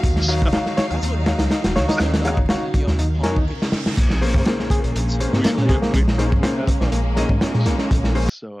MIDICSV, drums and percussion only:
0, 0, Header, 1, 2, 480
1, 0, Start_track
1, 0, Key_signature, -5, "minor"
1, 0, Tempo, 491803
1, 35, Time_signature, 4, 2, 24, 8
1, 8096, End_track
2, 0, Start_track
2, 0, Title_t, "Drums"
2, 33, Note_on_c, 9, 36, 119
2, 35, Note_on_c, 9, 42, 86
2, 131, Note_off_c, 9, 36, 0
2, 132, Note_off_c, 9, 42, 0
2, 156, Note_on_c, 9, 38, 47
2, 254, Note_off_c, 9, 38, 0
2, 281, Note_on_c, 9, 46, 80
2, 379, Note_off_c, 9, 46, 0
2, 409, Note_on_c, 9, 36, 97
2, 507, Note_off_c, 9, 36, 0
2, 512, Note_on_c, 9, 42, 89
2, 515, Note_on_c, 9, 38, 105
2, 610, Note_off_c, 9, 42, 0
2, 613, Note_off_c, 9, 38, 0
2, 643, Note_on_c, 9, 38, 45
2, 741, Note_off_c, 9, 38, 0
2, 756, Note_on_c, 9, 42, 71
2, 760, Note_on_c, 9, 38, 103
2, 854, Note_off_c, 9, 42, 0
2, 858, Note_off_c, 9, 38, 0
2, 885, Note_on_c, 9, 42, 44
2, 982, Note_off_c, 9, 42, 0
2, 1003, Note_on_c, 9, 42, 84
2, 1101, Note_off_c, 9, 42, 0
2, 1230, Note_on_c, 9, 42, 72
2, 1233, Note_on_c, 9, 38, 113
2, 1328, Note_off_c, 9, 42, 0
2, 1331, Note_off_c, 9, 38, 0
2, 1352, Note_on_c, 9, 38, 95
2, 1358, Note_on_c, 9, 42, 77
2, 1450, Note_off_c, 9, 38, 0
2, 1455, Note_off_c, 9, 42, 0
2, 1470, Note_on_c, 9, 38, 93
2, 1475, Note_on_c, 9, 42, 80
2, 1567, Note_off_c, 9, 38, 0
2, 1573, Note_off_c, 9, 42, 0
2, 1602, Note_on_c, 9, 42, 78
2, 1603, Note_on_c, 9, 38, 100
2, 1699, Note_off_c, 9, 42, 0
2, 1700, Note_off_c, 9, 38, 0
2, 1718, Note_on_c, 9, 38, 99
2, 1720, Note_on_c, 9, 42, 72
2, 1816, Note_off_c, 9, 38, 0
2, 1817, Note_off_c, 9, 42, 0
2, 1844, Note_on_c, 9, 38, 112
2, 1844, Note_on_c, 9, 42, 83
2, 1941, Note_off_c, 9, 38, 0
2, 1942, Note_off_c, 9, 42, 0
2, 1948, Note_on_c, 9, 38, 97
2, 1950, Note_on_c, 9, 42, 81
2, 2045, Note_off_c, 9, 38, 0
2, 2047, Note_off_c, 9, 42, 0
2, 2085, Note_on_c, 9, 38, 98
2, 2085, Note_on_c, 9, 42, 73
2, 2182, Note_off_c, 9, 38, 0
2, 2182, Note_off_c, 9, 42, 0
2, 2194, Note_on_c, 9, 42, 66
2, 2195, Note_on_c, 9, 38, 42
2, 2292, Note_off_c, 9, 42, 0
2, 2293, Note_off_c, 9, 38, 0
2, 2316, Note_on_c, 9, 36, 97
2, 2413, Note_off_c, 9, 36, 0
2, 2428, Note_on_c, 9, 38, 110
2, 2438, Note_on_c, 9, 42, 79
2, 2526, Note_off_c, 9, 38, 0
2, 2536, Note_off_c, 9, 42, 0
2, 2673, Note_on_c, 9, 42, 61
2, 2674, Note_on_c, 9, 36, 100
2, 2771, Note_off_c, 9, 42, 0
2, 2772, Note_off_c, 9, 36, 0
2, 2806, Note_on_c, 9, 38, 50
2, 2903, Note_off_c, 9, 38, 0
2, 2917, Note_on_c, 9, 42, 90
2, 3014, Note_off_c, 9, 42, 0
2, 3158, Note_on_c, 9, 42, 64
2, 3163, Note_on_c, 9, 38, 41
2, 3256, Note_off_c, 9, 42, 0
2, 3260, Note_off_c, 9, 38, 0
2, 3284, Note_on_c, 9, 36, 86
2, 3381, Note_off_c, 9, 36, 0
2, 3532, Note_on_c, 9, 38, 54
2, 3629, Note_off_c, 9, 38, 0
2, 3631, Note_on_c, 9, 38, 81
2, 3729, Note_off_c, 9, 38, 0
2, 3767, Note_on_c, 9, 38, 79
2, 3865, Note_off_c, 9, 38, 0
2, 3875, Note_on_c, 9, 42, 92
2, 3878, Note_on_c, 9, 36, 117
2, 3882, Note_on_c, 9, 49, 86
2, 3973, Note_off_c, 9, 42, 0
2, 3975, Note_off_c, 9, 36, 0
2, 3979, Note_off_c, 9, 49, 0
2, 4006, Note_on_c, 9, 38, 51
2, 4103, Note_off_c, 9, 38, 0
2, 4121, Note_on_c, 9, 46, 78
2, 4219, Note_off_c, 9, 46, 0
2, 4240, Note_on_c, 9, 36, 102
2, 4337, Note_off_c, 9, 36, 0
2, 4347, Note_on_c, 9, 42, 85
2, 4357, Note_on_c, 9, 38, 122
2, 4445, Note_off_c, 9, 42, 0
2, 4455, Note_off_c, 9, 38, 0
2, 4485, Note_on_c, 9, 38, 46
2, 4582, Note_off_c, 9, 38, 0
2, 4589, Note_on_c, 9, 36, 96
2, 4597, Note_on_c, 9, 42, 69
2, 4687, Note_off_c, 9, 36, 0
2, 4695, Note_off_c, 9, 42, 0
2, 4724, Note_on_c, 9, 42, 41
2, 4822, Note_off_c, 9, 42, 0
2, 4838, Note_on_c, 9, 42, 88
2, 4936, Note_off_c, 9, 42, 0
2, 5079, Note_on_c, 9, 42, 62
2, 5177, Note_off_c, 9, 42, 0
2, 5205, Note_on_c, 9, 38, 43
2, 5303, Note_off_c, 9, 38, 0
2, 5311, Note_on_c, 9, 42, 96
2, 5318, Note_on_c, 9, 38, 113
2, 5408, Note_off_c, 9, 42, 0
2, 5415, Note_off_c, 9, 38, 0
2, 5436, Note_on_c, 9, 38, 44
2, 5534, Note_off_c, 9, 38, 0
2, 5553, Note_on_c, 9, 36, 100
2, 5556, Note_on_c, 9, 42, 73
2, 5651, Note_off_c, 9, 36, 0
2, 5653, Note_off_c, 9, 42, 0
2, 5685, Note_on_c, 9, 38, 55
2, 5782, Note_off_c, 9, 38, 0
2, 5795, Note_on_c, 9, 36, 120
2, 5796, Note_on_c, 9, 42, 83
2, 5893, Note_off_c, 9, 36, 0
2, 5893, Note_off_c, 9, 42, 0
2, 5932, Note_on_c, 9, 38, 53
2, 6029, Note_off_c, 9, 38, 0
2, 6037, Note_on_c, 9, 38, 38
2, 6041, Note_on_c, 9, 42, 66
2, 6134, Note_off_c, 9, 38, 0
2, 6138, Note_off_c, 9, 42, 0
2, 6171, Note_on_c, 9, 36, 92
2, 6269, Note_off_c, 9, 36, 0
2, 6277, Note_on_c, 9, 38, 121
2, 6279, Note_on_c, 9, 42, 88
2, 6374, Note_off_c, 9, 38, 0
2, 6377, Note_off_c, 9, 42, 0
2, 6514, Note_on_c, 9, 36, 90
2, 6522, Note_on_c, 9, 42, 69
2, 6612, Note_off_c, 9, 36, 0
2, 6619, Note_off_c, 9, 42, 0
2, 6647, Note_on_c, 9, 38, 49
2, 6744, Note_off_c, 9, 38, 0
2, 6755, Note_on_c, 9, 42, 92
2, 6852, Note_off_c, 9, 42, 0
2, 6992, Note_on_c, 9, 38, 44
2, 6997, Note_on_c, 9, 42, 74
2, 7090, Note_off_c, 9, 38, 0
2, 7094, Note_off_c, 9, 42, 0
2, 7117, Note_on_c, 9, 36, 84
2, 7215, Note_off_c, 9, 36, 0
2, 7233, Note_on_c, 9, 38, 117
2, 7240, Note_on_c, 9, 42, 81
2, 7331, Note_off_c, 9, 38, 0
2, 7338, Note_off_c, 9, 42, 0
2, 7356, Note_on_c, 9, 38, 38
2, 7454, Note_off_c, 9, 38, 0
2, 7473, Note_on_c, 9, 42, 74
2, 7474, Note_on_c, 9, 38, 52
2, 7571, Note_off_c, 9, 42, 0
2, 7572, Note_off_c, 9, 38, 0
2, 7597, Note_on_c, 9, 38, 46
2, 7695, Note_off_c, 9, 38, 0
2, 7720, Note_on_c, 9, 36, 124
2, 7724, Note_on_c, 9, 42, 90
2, 7817, Note_off_c, 9, 36, 0
2, 7821, Note_off_c, 9, 42, 0
2, 7848, Note_on_c, 9, 38, 51
2, 7946, Note_off_c, 9, 38, 0
2, 7957, Note_on_c, 9, 46, 84
2, 8055, Note_off_c, 9, 46, 0
2, 8096, End_track
0, 0, End_of_file